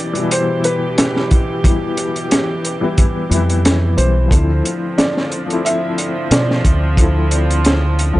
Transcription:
0.00 4.27 B2 medium
0.00 0.10 E3 medium
0.00 4.27 E3 medium
0.00 0.11 G3 medium
0.00 0.12 B3 medium
0.00 0.13 E4 medium
0.00 4.27 G4 medium
0.00 0.33 D5 medium
0.13 1.59 E3 loud
0.13 1.61 G3 medium
0.13 closed hi-hat soft
0.18 1.62 B2 medium
0.18 1.63 E4 medium
0.31 0.66 C5 medium
0.31 closed hi-hat loud
0.64 1.27 B4 loud
0.64 closed hi-hat medium
0.98 snare loud
0.98 closed hi-hat loud
1.16 snare medium
1.31 kick loud
1.31 closed hi-hat medium
1.62 2.77 E3 medium
1.62 2.78 G3 medium
1.62 kick loud
1.62 closed hi-hat medium
1.66 2.79 B3 medium
1.66 2.80 E4 medium
1.97 closed hi-hat medium
2.16 closed hi-hat soft
2.31 snare loud
2.31 closed hi-hat medium
2.65 closed hi-hat medium
2.81 3.27 E3 medium
2.81 3.28 G3 medium
2.81 3.28 B3 medium
2.81 3.29 E4 loud
2.98 kick loud
2.98 closed hi-hat medium
3.30 3.95 F2 medium
3.30 3.61 E3 medium
3.30 3.62 G3 medium
3.30 3.62 B3 medium
3.30 3.63 E4 loud
3.30 closed hi-hat medium
3.49 closed hi-hat soft
3.65 snare loud
3.65 closed hi-hat medium
3.97 4.27 B1 medium
3.97 4.27 E3 medium
3.97 4.27 G3 medium
3.97 4.28 B3 medium
3.97 4.28 E4 medium
3.97 4.94 C5 medium
3.97 closed hi-hat medium
4.28 4.61 D2 medium
4.28 8.19 D3 medium
4.28 5.43 F3 medium
4.28 8.19 F3 loud
4.28 5.44 A3 medium
4.28 8.19 C4 medium
4.28 kick loud
4.32 5.45 C4 medium
4.32 5.46 E4 medium
4.32 closed hi-hat medium
4.65 closed hi-hat medium
4.98 5.66 D5 medium
4.98 snare loud
4.98 closed hi-hat medium
5.17 snare medium
5.32 closed hi-hat medium
5.46 6.92 F3 medium
5.46 6.93 A3 medium
5.50 6.94 C4 medium
5.50 6.95 E4 loud
5.50 closed hi-hat soft
5.65 6.27 E5 loud
5.65 closed hi-hat medium
5.98 closed hi-hat medium
6.31 6.61 B2 medium
6.31 6.79 D5 medium
6.31 snare loud
6.31 closed hi-hat loud
6.51 snare medium
6.65 8.13 D2 medium
6.65 kick medium
6.65 closed hi-hat medium
6.96 8.11 F3 medium
6.96 8.12 A3 medium
6.96 kick loud
6.96 closed hi-hat medium
7.00 8.13 C4 medium
7.00 8.14 E4 medium
7.31 closed hi-hat medium
7.50 closed hi-hat soft
7.65 snare loud
7.65 closed hi-hat medium
7.99 closed hi-hat medium
8.13 8.19 D2 medium
8.13 8.19 F3 medium
8.13 8.19 A3 medium

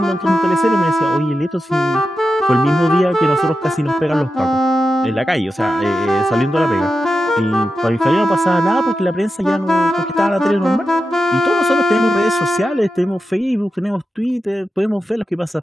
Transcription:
0.01 0.12 F4 medium
0.25 1.17 E4 medium
1.71 1.94 F4 loud
1.94 2.04 G4 loud
2.18 2.39 A4 loud
2.41 2.63 G4 loud
2.65 2.87 F4 loud
2.89 3.00 G4 loud
3.13 3.38 A4 loud
3.37 3.48 G4 loud
3.63 3.73 F4 medium
3.87 3.98 E4 medium
4.11 4.22 D4 medium
4.36 5.05 C4 medium
5.59 5.81 E4 medium
5.83 6.05 F4 medium
6.07 6.29 G4 medium
6.31 6.42 F4 medium
6.54 6.80 E4 medium
6.79 7.04 D4 medium
7.04 7.29 F4 loud
7.28 7.38 A#4 loud
7.52 7.63 G4 medium
7.77 7.88 F4 medium
8.00 8.92 E4 medium
9.45 9.55 D4 medium
9.68 9.90 E4 loud
9.92 10.03 F4 loud
10.15 10.26 E4 loud
10.40 10.51 D4 loud
10.64 10.75 C4 loud
10.88 10.99 E4 loud
11.12 12.57 F4 loud

